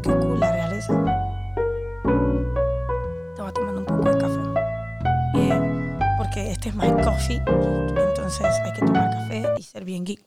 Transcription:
0.05 1.01 A1 medium
0.05 0.36 E3 soft
0.05 0.36 F#3 soft
0.05 0.36 B3 soft
0.05 0.36 C#4 soft
0.05 0.42 C#5 medium
0.42 1.08 E5 medium
0.89 1.03 E3 medium
0.89 1.03 G#3 medium
0.89 1.04 A#3 medium
0.89 1.04 C#4 medium
1.05 2.00 F#1 medium
1.05 1.57 F#5 medium
1.57 2.07 A#4 medium
2.04 3.00 B1 medium
2.04 2.35 D3 medium
2.04 2.35 F#3 soft
2.04 2.35 A3 soft
2.04 2.35 C#4 medium
2.04 2.57 B4 medium
2.56 2.89 C#5 medium
2.89 3.50 B4 medium
3.04 3.99 E2 medium
3.55 4.05 B4 medium
3.87 4.49 C#3 medium
3.87 4.49 E3 medium
3.87 4.49 G#3 soft
3.87 4.49 C#4 medium
4.02 4.97 A1 medium
4.02 4.55 C#5 medium
4.56 5.00 E5 medium
5.00 5.96 E1 medium
5.05 5.50 F#5 medium
5.34 5.97 C#3 medium
5.34 5.97 E3 medium
5.34 5.97 G#3 medium
5.34 5.97 B3 medium
5.50 5.97 E5 medium
5.99 6.95 G1 medium
5.99 6.47 G5 loud
6.82 6.97 D3 medium
6.82 6.97 E3 medium
6.82 6.97 G3 medium
6.82 6.98 A#3 medium
6.82 6.99 F5 medium
6.98 7.45 C2 medium
6.98 7.45 E5 medium
7.47 7.95 C2 medium
7.47 7.98 D3 medium
7.47 7.98 E3 medium
7.47 7.98 G3 medium
7.47 7.98 A#3 medium
7.47 7.99 C5 medium
7.96 8.44 D2 medium
7.96 8.48 C#5 medium
8.44 8.93 A2 medium
8.44 8.97 E5 medium
8.81 8.96 C#3 medium
8.81 8.96 E3 medium
8.81 8.96 F#3 medium
8.81 8.96 A3 medium
8.95 9.57 A2 medium
8.95 9.47 F#5 loud
9.44 9.57 D5 medium

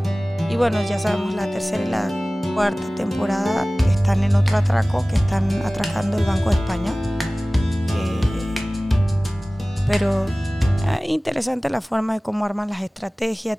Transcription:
0.00 1.14 G2 medium
0.00 0.37 E3 medium
0.00 1.13 B3 medium
0.00 0.71 G4 medium
0.04 1.14 G3 medium
0.38 1.06 E3 medium
0.73 1.13 G4 medium
1.07 2.42 F#3 medium
1.41 4.14 D4 medium
1.75 2.76 C4 medium
2.09 3.44 A4 medium
2.43 3.86 F#3 medium
2.77 3.10 C4 medium
3.11 3.86 C4 medium
3.45 3.86 A4 medium
3.79 4.27 G1 loud
3.79 5.14 G2 medium
3.79 kick loud
3.79 shaker medium
3.96 shaker soft
4.14 6.60 B3 medium
4.30 4.78 G1 medium
4.30 shaker medium
4.48 5.83 E3 medium
4.48 finger snap loud
4.48 shaker medium
4.65 shaker soft
4.82 5.13 D2 medium
4.82 6.17 E4 medium
4.82 shaker soft
4.99 shaker soft
5.15 6.14 G1 medium
5.15 6.52 G2 medium
5.15 kick medium
5.15 shaker medium
5.32 shaker soft
5.50 6.59 G3 medium
5.50 shaker soft
5.67 shaker soft
5.84 7.20 E3 medium
5.84 finger snap loud
5.84 shaker medium
6.02 shaker soft
6.18 6.50 E1 medium
6.18 7.54 E4 medium
6.36 shaker medium
6.52 7.00 A1 loud
6.52 7.87 A2 medium
6.52 kick medium
6.52 shaker medium
6.69 finger snap soft
6.69 shaker soft
6.86 8.98 C4 medium
6.86 shaker medium
7.03 7.51 A1 medium
7.03 shaker medium
7.20 8.56 E3 medium
7.20 finger snap loud
7.20 shaker medium
7.38 shaker soft
7.54 8.19 E2 medium
7.54 10.27 E4 medium
7.54 kick medium
7.54 shaker soft
7.72 shaker soft
7.88 8.91 A2 medium
7.88 shaker medium
8.05 shaker soft
8.22 8.87 A1 medium
8.22 8.98 A3 medium
8.22 kick medium
8.39 shaker soft
8.56 9.93 E3 medium
8.56 finger snap medium
8.56 shaker medium
8.74 shaker soft
8.91 9.73 G1 medium
8.91 9.24 G2 medium
8.91 kick medium
9.08 shaker medium
9.25 10.61 G2 medium
9.25 shaker medium
9.42 shaker soft
9.60 10.96 B3 medium
9.76 10.24 G1 loud
9.76 shaker medium
9.93 10.96 E3 medium
9.93 finger snap loud
9.93 shaker medium
10.11 shaker soft
10.27 10.59 D2 medium
10.27 10.96 E4 medium
10.45 shaker soft
10.61 10.96 G1 medium
10.61 10.96 G2 medium
10.61 kick medium
10.61 shaker medium
10.78 shaker medium

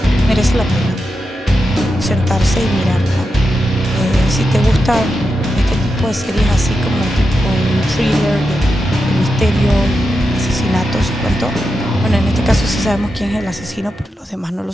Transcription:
0.00 0.42 B1 loud
0.00 7.79 B3 medium
0.00 7.79 F#4 medium
0.00 7.78 B4 medium
0.04 0.41 B0 loud
0.04 0.43 F#2 medium
0.04 0.43 B2 loud
0.04 kick loud
0.19 kick loud
0.19 ride loud
0.44 0.67 E1 loud
0.44 0.67 E2 medium
0.44 0.68 B2 loud
0.44 kick loud
0.68 0.83 B0 loud
0.68 0.82 B1 loud
0.68 0.82 F#2 loud
0.68 ride medium
0.97 ride loud
1.47 1.75 B0 loud
1.47 1.74 B1 loud
1.47 1.75 F#2 loud
1.47 1.76 B2 loud
1.47 kick loud
1.47 ride medium
1.76 2.00 B0 medium
1.76 2.01 B1 medium
1.76 2.01 F#2 medium
1.76 snare loud
1.76 ride loud
2.02 2.39 B0 medium
2.02 2.36 B1 medium
2.02 2.36 F#2 medium
2.27 ride medium
2.40 2.78 C1 loud
2.40 2.79 C2 medium
2.40 2.79 G2 loud
2.40 2.79 C3 loud
2.40 kick loud
2.55 ride loud
2.80 3.18 B0 medium
2.80 3.14 B1 medium
2.80 3.15 F#2 medium
3.06 snare soft
3.06 ride medium
3.34 3.95 B0 loud
3.34 3.99 B1 loud
3.34 3.99 F#2 loud
3.34 3.99 B2 loud
3.34 kick loud
3.34 ride loud
3.85 ride medium
3.99 4.13 B0 medium
3.99 4.14 B1 medium
3.99 4.14 F#2 medium
4.13 4.61 C1 loud
4.13 4.63 C2 loud
4.13 4.63 G2 loud
4.13 4.63 C3 loud
4.13 kick loud
4.13 ride loud
4.64 4.78 D1 loud
4.64 4.78 D2 medium
4.64 4.78 A2 medium
4.64 kick loud
4.64 ride medium
4.79 4.92 B0 medium
4.79 4.93 B1 medium
4.79 4.93 F#2 medium
4.93 5.17 E1 loud
4.93 5.17 E2 loud
4.93 5.17 B2 loud
4.93 snare loud
4.93 ride loud
5.18 5.42 B0 medium
5.18 5.42 B1 medium
5.18 5.42 F#2 medium
5.43 5.57 B0 medium
5.43 5.57 B1 medium
5.43 5.58 F#2 medium
5.43 ride medium
5.58 5.72 A1 loud
5.58 5.72 A2 medium
5.58 5.72 E3 loud
5.58 kick loud
5.72 5.97 B0 medium
5.72 5.98 B1 medium
5.72 5.98 F#2 medium
5.72 ride loud
5.98 muted picked electric bass stroke soft
5.98 muted distorted electric guitar stroke medium
6.24 snare soft
6.24 ride medium
6.38 6.51 B0 loud
6.38 6.52 B1 loud
6.38 6.52 F#2 loud
6.38 kick loud
6.52 6.99 E1 loud
6.52 7.01 E2 loud
6.52 7.01 B2 loud
6.52 7.02 E3 loud
6.52 kick loud
6.52 ride loud
7.02 7.17 B0 loud
7.02 7.16 B1 loud
7.02 7.16 F#2 loud
7.02 ride medium
7.17 7.31 D1 loud
7.17 7.31 D2 loud
7.17 7.31 A2 loud
7.17 kick loud
7.31 7.78 B0 loud
7.31 7.80 B1 loud
7.31 7.81 F#2 loud
7.31 7.80 B2 loud
7.31 kick loud
7.31 ride loud
7.82 8.58 D1 loud
7.82 8.60 D2 medium
7.82 8.60 A2 medium
7.82 8.61 D3 loud
7.82 ride medium
8.12 snare loud
8.12 ride loud
8.61 8.89 B0 loud
8.61 8.90 B1 medium
8.61 8.90 F#2 loud
8.61 8.90 B2 loud
8.61 kick loud
8.61 ride medium
8.90 9.38 C1 loud
8.90 9.39 C2 loud
8.90 9.40 G2 loud
8.90 9.40 C3 loud
8.90 snare medium
9.17 high tom medium
9.40 9.55 D1 loud
9.40 9.54 D2 medium
9.40 9.54 A2 loud
9.40 mid tom medium
9.54 9.69 F1 medium
9.54 9.68 F2 medium
9.54 9.69 C3 loud
9.54 floor tom loud
9.68 12.33 B0 medium
9.68 12.49 B1 loud
9.68 12.51 F#2 loud
9.68 12.53 B2 loud
9.68 12.34 B3 medium
9.68 12.34 F#4 medium
9.68 12.34 B4 medium
9.68 kick loud
9.68 crash medium
10.21 kick medium
10.21 crash medium
10.36 crash medium
10.50 kick medium
10.50 crash soft
10.76 crash soft
11.00 kick medium
11.00 crash medium
11.14 crash medium
11.29 kick medium
11.29 crash medium
11.55 snare medium
11.80 high tom loud
11.95 mid tom loud
12.10 mid tom loud
12.35 floor tom loud
12.49 12.78 B0 loud
12.49 12.80 B1 medium
12.49 12.81 F#2 loud
12.49 kick loud
12.49 snare loud
12.49 crash loud
12.53 12.82 B2 loud

